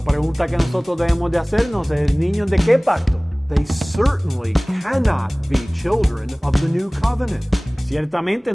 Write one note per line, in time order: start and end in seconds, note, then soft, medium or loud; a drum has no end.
0.09 0.41 B1 loud
0.09 kick loud
0.09 closed hi-hat medium
0.23 closed hi-hat soft
0.34 closed hi-hat medium
0.48 0.58 B1 medium
0.48 closed hi-hat soft
0.59 0.80 B2 loud
0.59 kick loud
0.59 snare loud
0.73 closed hi-hat soft
0.85 closed hi-hat medium
0.98 1.07 B1 medium
0.98 closed hi-hat soft
1.08 1.30 B1 medium
1.08 kick loud
1.08 closed hi-hat medium
1.34 1.55 G#1 medium
1.34 closed hi-hat medium
1.47 closed hi-hat soft
1.58 kick loud
1.58 snare loud
1.72 1.82 A#1 medium
1.72 closed hi-hat soft
1.84 1.94 C#2 medium
1.84 closed hi-hat medium
1.97 2.07 D#2 medium
1.97 closed hi-hat soft
2.08 2.40 E2 loud
2.08 kick loud
2.08 closed hi-hat medium
2.21 closed hi-hat soft
2.34 closed hi-hat medium
2.47 2.56 E2 medium
2.47 closed hi-hat soft
2.58 2.78 E3 loud
2.58 kick loud
2.58 snare loud
2.71 closed hi-hat soft
2.83 open hi-hat medium
2.95 3.05 E2 medium
2.95 snare soft
2.95 closed hi-hat soft
3.07 3.28 E2 medium
3.07 kick loud
3.07 high tom medium
3.31 3.52 C#2 medium
3.56 kick loud
3.56 mid tom medium
3.69 3.79 D#2 medium
3.69 mid tom medium
3.81 3.92 D#2 medium
3.81 floor tom loud
3.94 4.04 E2 medium
3.94 floor tom medium
4.05 4.37 F#2 loud
4.05 kick loud
4.05 closed hi-hat medium
4.19 closed hi-hat soft
4.30 closed hi-hat medium
4.44 4.54 F#2 medium
4.44 closed hi-hat soft
4.55 kick loud
4.55 snare loud
4.68 4.78 F#3 medium
4.68 closed hi-hat soft
4.81 closed hi-hat medium
4.93 5.03 F#2 medium
4.93 closed hi-hat soft
5.05 5.26 F#2 medium
5.05 kick loud
5.05 closed hi-hat medium
5.19 closed hi-hat soft
5.30 5.51 C#2 medium
5.30 closed hi-hat medium
5.43 closed hi-hat soft
5.54 kick loud
5.54 snare loud
5.68 5.77 E2 medium
5.68 closed hi-hat soft
5.79 5.91 A#1 medium
5.79 closed hi-hat medium
5.92 6.04 B1 medium
5.92 closed hi-hat soft
6.04 6.36 C#2 loud
6.04 kick loud
6.04 closed hi-hat medium
6.17 closed hi-hat soft
6.29 closed hi-hat medium
6.43 6.52 C#2 medium
6.43 closed hi-hat soft
6.54 6.74 C#3 loud
6.54 kick loud
6.54 snare loud
6.68 closed hi-hat soft
6.79 closed hi-hat medium
6.92 7.01 C#2 medium
6.92 snare soft
6.92 closed hi-hat soft
7.04 7.24 C#2 medium
7.04 kick loud
7.04 closed hi-hat medium
7.28 7.49 G#1 medium
7.28 closed hi-hat medium
7.42 closed hi-hat soft
7.53 kick loud
7.53 snare loud
7.66 7.76 B1 medium
7.66 closed hi-hat soft
7.77 7.91 B1 loud
7.77 closed hi-hat medium
7.91 8.03 A#1 medium
7.91 closed hi-hat soft